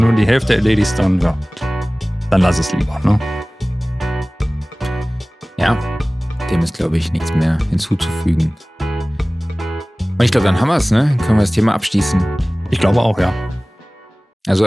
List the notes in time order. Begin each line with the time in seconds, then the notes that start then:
0.01 A3 C#4 F#4, mid tom
0.22 floor tom
0.41 B1, crash
0.62 closed hi-hat
0.81 B1 D4 F#4 B4, closed hi-hat
1.02 cross-stick, closed hi-hat
1.21 D2, kick, cross-stick, closed hi-hat
1.42 closed hi-hat
1.61 B1 D4 F#4 B4, closed hi-hat
1.82 closed hi-hat
2.01 A1, closed hi-hat
2.21 closed hi-hat
2.41 B1 D4 F#4 B4, closed hi-hat
2.61 D4 F#4 B4, closed hi-hat
2.80 D2, kick, cross-stick, closed hi-hat
3.02 closed hi-hat
3.20 D4 F#4 B4, open hi-hat
3.42 closed hi-hat
3.60 B1, closed hi-hat
3.81 closed hi-hat
4.00 B1 D4 F#4 B4, closed hi-hat
4.22 closed hi-hat
4.40 D2, kick, cross-stick, closed hi-hat
4.61 closed hi-hat
4.80 B1 D4 F#4 B4, closed hi-hat
5.01 closed hi-hat
5.20 closed hi-hat
5.41 cross-stick, closed hi-hat
5.60 A1 D4 F#4 B4, closed hi-hat
5.81 D4 F#4 B4, closed hi-hat
6.00 B1, kick, cross-stick, closed hi-hat
6.21 closed hi-hat
6.40 D4 F#4 B4, closed hi-hat
6.61 closed hi-hat
6.80 E2, closed hi-hat
7.00 closed hi-hat
7.20 E2 E4 G#4 B4, closed hi-hat
7.41 closed hi-hat
7.59 G#2, kick, cross-stick, closed hi-hat
7.81 closed hi-hat
8.00 E2 E4 G#4 B4, closed hi-hat
8.20 closed hi-hat
8.40 closed hi-hat
8.60 closed hi-hat
8.80 D2 E4 G#4 B4, closed hi-hat
9.00 closed hi-hat
9.19 E2, kick, cross-stick, closed hi-hat
9.41 closed hi-hat
9.59 E4 G#4 B4, closed hi-hat
9.80 closed hi-hat
9.99 F#2, closed hi-hat
10.20 closed hi-hat
10.39 F#2 C#4 F#4 A4, closed hi-hat
10.61 closed hi-hat
10.79 G#2, kick, cross-stick, closed hi-hat
11.00 closed hi-hat
11.19 E2 C#4 F#4 A4, closed hi-hat
11.40 closed hi-hat
11.59 closed hi-hat
11.80 closed hi-hat
11.99 D2 C#4 F#4 A4, closed hi-hat
12.19 C#4 F#4 A4, closed hi-hat
12.39 E2, kick, snare
12.66 mid tom
12.79 C#4 F#4 A4
12.93 snare
13.19 B1 D4 F#4 B4, snare, floor tom, crash